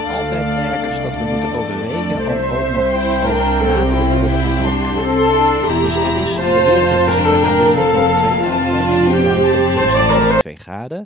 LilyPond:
<<
  \new Staff \with { instrumentName = "Violin section" } { \time 3/4 \key c \mixolydian \tempo 4 = 87 r2. | e''4 g''2 | g''8 c'''4. bes''4 | a''4 g''4 f''4 |
a''4 g''8 a''4. | }
  \new Staff \with { instrumentName = "Flute" } { \time 3/4 \key c \mixolydian f''2 r4 | r2. | r2. | r2. |
r2. | }
  \new Staff \with { instrumentName = "Viola section" } { \time 3/4 \key c \mixolydian <a d'>8 <a d'>4 <a d'>4 <a d'>8 | c''4. bes'8 a'16 g'16 e'16 f'16 | g'4 a'4 g'4 | c''4 bes'16 a'16 bes'8 a'4 |
f'4 g'4 c''16 d''16 bes'16 c''16 | }
  \new Staff \with { instrumentName = "Violin section" } { \time 3/4 \key c \mixolydian <a' d''>8 <a' d''>4 <a' d''>4 <a' d''>8 | r4 e'8 d'8 c'4 | e'8 d'8 c'8 d'8 e'4 | f'4 d'4 c'8 bes8 |
c'8 d'8 c'2 | }
  \new Staff \with { instrumentName = "Cello section" } { \clef bass \time 3/4 \key c \mixolydian d,4 c,8 d,8 e,8 f,8 | c,2.~ | c,2 e,4 | f,2.~ |
f,2 a,4 | }
  \new Staff \with { instrumentName = "Double bass section" } { \clef bass \time 3/4 \key c \mixolydian r2. | c,2.~ | c,2 e,,4 | f,,2.~ |
f,,2 a,,4 | }
>>